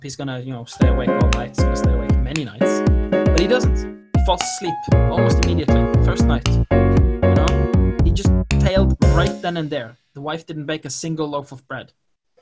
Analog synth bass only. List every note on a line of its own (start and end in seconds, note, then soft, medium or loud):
4.92 5.08 A#1 loud
5.17 5.34 A#2 medium
5.43 5.60 F2 medium
5.68 5.85 A#2 loud
5.94 6.11 A#1 loud
6.20 6.36 A#2 loud
6.46 6.62 A#1 medium
6.71 7.05 F#1 medium
7.22 7.39 F#2 loud
7.48 7.65 C#2 loud
7.74 7.90 F#2 loud
7.99 8.16 F#1 loud
8.25 8.42 F#2 loud
8.51 8.67 C#2 medium
8.76 8.93 C2 medium
9.02 9.26 C#2 loud